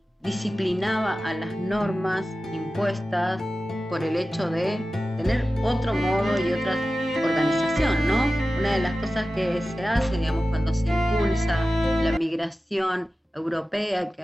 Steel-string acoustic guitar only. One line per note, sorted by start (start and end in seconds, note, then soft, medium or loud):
0.24 2.74 A2 medium
0.24 1.50 G4 soft
0.87 2.12 A4 medium
1.18 2.78 A3 soft
1.50 2.44 G4 soft
1.80 4.31 E3 soft
2.13 2.78 A4 soft
2.44 2.75 G4 medium
2.74 4.91 A2 medium
2.74 3.99 G4 soft
3.39 4.63 A4 soft
3.69 4.91 A3 medium
4.00 4.91 G4 soft
4.31 4.91 E3 soft
4.64 4.91 A4 soft
4.93 5.21 A2 medium
4.93 5.22 G4 medium
5.24 7.75 A2 medium
5.24 7.14 C4 soft
5.56 8.07 A4 medium
6.19 8.71 A3 medium
6.82 7.72 E3 soft
7.14 7.77 C4 soft
7.76 9.91 A2 medium
7.76 9.96 C4 medium
8.08 9.92 A4 medium
8.71 9.92 A3 medium
9.34 9.92 E3 soft
9.66 9.93 G4 soft
9.96 11.52 A2 medium
9.96 11.83 C4 soft
10.28 12.17 A4 medium
10.90 12.17 A3 medium
11.53 12.17 A2 medium
11.84 12.17 C4 soft